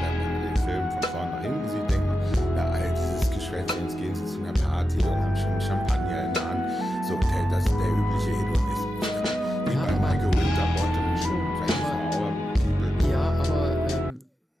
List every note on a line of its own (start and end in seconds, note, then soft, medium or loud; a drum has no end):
0.00 1.85 E1 medium
0.00 2.29 E3 medium
0.00 2.33 E3 medium
0.00 4.96 E3 medium
0.00 10.29 F#3 medium
0.00 0.11 B3 medium
0.00 4.96 B3 medium
0.00 2.30 D#4 medium
0.00 0.55 F#4 medium
0.00 2.31 G#4 soft
0.00 4.96 G#4 medium
0.00 2.32 F#5 medium
0.00 0.58 G#5 loud
0.12 1.43 G#3 medium
0.56 0.78 E4 medium
0.56 1.46 F#5 loud
0.56 kick medium
0.56 closed hi-hat medium
0.78 2.33 F#4 medium
1.00 1.88 D#4 medium
1.00 cross-stick loud
1.00 closed hi-hat medium
1.45 2.77 G#3 medium
1.45 2.37 D#5 medium
1.89 2.30 F#1 medium
1.89 3.65 D#4 medium
1.89 kick medium
1.89 closed hi-hat medium
2.31 4.52 E1 loud
2.31 4.95 E3 medium
2.31 5.44 E3 medium
2.31 4.96 F#4 medium
2.31 3.22 F#4 medium
2.31 kick medium
2.31 closed hi-hat medium
2.35 4.97 G#4 soft
2.35 3.68 E5 medium
2.35 4.98 F#5 medium
2.78 4.10 G#3 medium
3.22 3.45 E4 medium
3.22 kick medium
3.22 closed hi-hat medium
3.45 5.09 F#4 medium
3.66 4.55 D#4 medium
3.66 cross-stick loud
3.66 closed hi-hat medium
4.12 5.09 G#3 medium
4.55 4.96 E1 medium
4.55 4.77 C#4 medium
4.55 kick medium
4.55 closed hi-hat medium
4.77 4.99 D#4 soft
4.98 7.19 G1 loud
4.98 7.66 G2 medium
4.98 7.62 F#3 medium
4.98 7.65 A3 medium
4.98 7.65 B3 medium
4.98 7.62 E4 medium
4.98 5.87 E4 medium
4.98 7.63 A4 medium
4.98 kick medium
4.98 closed hi-hat medium
5.02 7.64 B4 medium
5.02 7.65 E5 medium
5.02 5.92 G5 medium
5.44 6.77 F#3 medium
5.88 7.67 E4 medium
5.88 6.34 F#5 medium
5.88 kick medium
5.88 closed hi-hat medium
6.32 7.21 B3 medium
6.32 cross-stick loud
6.32 closed hi-hat medium
6.36 6.82 F#5 medium
6.77 8.11 F#3 medium
6.77 7.71 A5 loud
7.21 7.63 F#1 medium
7.21 8.57 B3 medium
7.21 kick medium
7.21 closed hi-hat medium
7.65 9.85 G#1 loud
7.65 10.34 G#2 medium
7.65 10.29 G#3 medium
7.65 10.31 G#3 medium
7.65 8.54 D#4 medium
7.65 10.30 G#4 medium
7.65 10.31 B4 medium
7.65 kick medium
7.65 closed hi-hat medium
7.69 10.31 B4 medium
7.69 10.32 F#5 medium
7.69 9.01 B5 loud
8.12 9.43 F#3 medium
8.54 8.77 C#4 medium
8.54 kick medium
8.54 closed hi-hat medium
8.77 10.42 D#4 medium
8.99 9.21 A3 medium
8.99 9.94 D#5 medium
8.99 snare medium
9.21 9.88 B3 soft
9.21 snare medium
9.43 10.31 F#3 medium
9.67 mid tom medium
9.89 10.29 F#1 medium
9.89 12.11 B3 medium
9.89 10.35 F#5 medium
9.89 mid tom medium
10.10 floor tom medium
10.31 12.52 E1 loud
10.31 12.95 E3 medium
10.31 13.01 E3 medium
10.31 14.10 E3 medium
10.31 14.10 F#3 medium
10.31 14.10 G#3 medium
10.31 14.10 B3 medium
10.31 12.96 D#4 medium
10.31 kick loud
10.31 crash loud
10.35 12.97 G#3 medium
10.35 12.98 F#5 medium
10.35 10.82 G#5 loud
10.77 11.64 D#4 medium
10.77 11.26 A5 loud
10.77 closed hi-hat medium
11.21 11.45 E4 medium
11.21 11.68 B5 loud
11.21 closed hi-hat medium
11.45 13.89 F#4 medium
11.65 12.55 D#4 medium
11.65 closed hi-hat medium
11.69 12.54 G#5 medium
11.69 snare loud
12.12 14.10 G#3 medium
12.12 closed hi-hat soft
12.55 12.96 F#1 medium
12.55 12.78 C#4 medium
12.55 kick medium
12.55 closed hi-hat soft
12.78 13.44 D#4 medium
12.99 14.10 E1 loud
12.99 14.10 E3 medium
12.99 14.10 E3 loud
12.99 14.10 F#4 medium
12.99 kick loud
12.99 closed hi-hat medium
13.03 14.10 G#4 medium
13.03 14.10 B4 medium
13.03 13.87 E5 medium
13.44 14.10 D#4 medium
13.44 closed hi-hat medium
13.89 14.10 F#4 medium
13.89 14.10 E5 medium
13.89 closed hi-hat medium